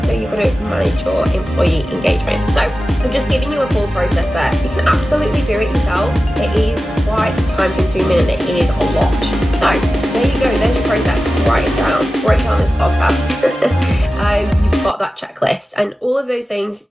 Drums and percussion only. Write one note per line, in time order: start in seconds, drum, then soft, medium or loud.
0.03 kick medium
0.03 snare soft
0.03 closed hi-hat medium
0.24 closed hi-hat medium
0.35 closed hi-hat medium
0.44 kick medium
0.44 snare soft
0.44 closed hi-hat medium
0.65 closed hi-hat medium
0.85 kick medium
0.85 snare medium
0.85 closed hi-hat medium
1.05 closed hi-hat medium
1.17 closed hi-hat medium
1.26 kick medium
1.26 snare medium
1.26 closed hi-hat medium
1.46 closed hi-hat medium
1.67 kick medium
1.67 snare medium
1.67 closed hi-hat medium
1.87 closed hi-hat medium
1.98 closed hi-hat medium
2.07 kick medium
2.07 snare medium
2.07 closed hi-hat medium
2.28 closed hi-hat medium
2.48 kick medium
2.48 snare medium
2.48 closed hi-hat medium
2.69 closed hi-hat medium
2.80 closed hi-hat medium
2.89 kick medium
2.89 snare medium
2.89 closed hi-hat medium
3.09 closed hi-hat medium
3.30 kick loud
3.30 snare medium
3.30 closed hi-hat medium
3.50 closed hi-hat medium
3.61 closed hi-hat medium
3.71 kick medium
3.71 snare medium
3.71 closed hi-hat medium
3.91 closed hi-hat medium
4.11 kick medium
4.11 snare medium
4.11 closed hi-hat medium
4.32 closed hi-hat medium
4.43 closed hi-hat medium
4.52 kick loud
4.52 snare medium
4.52 closed hi-hat medium
4.73 closed hi-hat medium
4.93 kick medium
4.93 snare medium
4.93 closed hi-hat medium
5.14 closed hi-hat medium
5.25 closed hi-hat medium
5.34 kick medium
5.34 snare medium
5.34 closed hi-hat medium
5.54 closed hi-hat medium
5.75 kick loud
5.75 snare medium
5.75 closed hi-hat medium
5.95 snare medium
5.95 closed hi-hat medium
6.06 closed hi-hat medium
6.16 kick medium
6.16 snare medium
6.16 closed hi-hat medium
6.36 snare medium
6.36 closed hi-hat medium
6.56 kick medium
6.56 snare medium
6.56 closed hi-hat medium
6.77 snare medium
6.77 closed hi-hat medium
6.88 closed hi-hat medium
6.97 kick loud
6.97 snare medium
6.97 closed hi-hat medium
7.18 snare medium
7.18 closed hi-hat medium
7.38 kick loud
7.38 snare medium
7.38 closed hi-hat medium
7.58 snare medium
7.58 closed hi-hat medium
7.70 closed hi-hat medium
7.79 kick medium
7.79 snare medium
7.79 closed hi-hat medium
7.99 snare medium
7.99 closed hi-hat medium
8.20 kick medium
8.20 snare medium
8.20 closed hi-hat medium
8.40 snare medium
8.40 closed hi-hat medium
8.51 closed hi-hat medium
8.60 kick loud
8.60 snare medium
8.60 closed hi-hat medium
8.81 snare medium
8.81 closed hi-hat medium
9.01 kick loud
9.01 snare loud
9.01 closed hi-hat medium
9.12 snare medium
9.22 snare medium
9.22 closed hi-hat medium
9.33 snare medium
9.33 closed hi-hat medium
9.42 kick loud
9.42 snare medium
9.42 closed hi-hat medium
9.53 snare medium
9.63 snare medium
9.63 closed hi-hat medium
9.74 snare medium
9.83 kick loud
9.83 snare loud
9.83 closed hi-hat medium
9.94 snare medium
10.03 snare loud
10.03 closed hi-hat medium
10.15 snare medium
10.15 closed hi-hat medium
10.24 kick loud
10.24 snare loud
10.24 closed hi-hat medium
10.35 snare medium
10.44 snare loud
10.44 closed hi-hat medium
10.56 snare medium
10.64 kick loud
10.64 snare loud
10.64 closed hi-hat medium
10.76 snare medium
10.85 snare loud
10.85 closed hi-hat medium
10.96 snare medium
10.96 closed hi-hat medium
11.05 kick loud
11.05 snare loud
11.05 closed hi-hat medium
11.17 snare medium
11.26 snare loud
11.26 closed hi-hat medium
11.37 snare medium
11.46 kick loud
11.46 snare loud
11.46 closed hi-hat medium
11.57 snare medium
11.67 snare loud
11.67 closed hi-hat medium
11.78 snare loud
11.78 closed hi-hat medium
11.87 snare medium
12.01 snare medium
12.14 snare loud
12.28 kick loud
12.28 closed hi-hat medium
12.28 crash loud
12.39 snare medium
12.48 closed hi-hat medium
12.59 kick loud
12.59 closed hi-hat medium
12.69 closed hi-hat medium
12.89 closed hi-hat medium
13.09 snare loud
13.09 closed hi-hat medium
13.30 snare medium
13.30 closed hi-hat medium
13.41 closed hi-hat medium
13.50 closed hi-hat medium
13.71 closed hi-hat medium
13.82 snare medium
13.91 kick loud
13.91 closed hi-hat medium
14.11 closed hi-hat medium
14.23 kick medium
14.23 closed hi-hat medium
14.32 closed hi-hat medium
14.52 kick loud
14.52 closed hi-hat medium
14.73 snare loud
14.73 closed hi-hat medium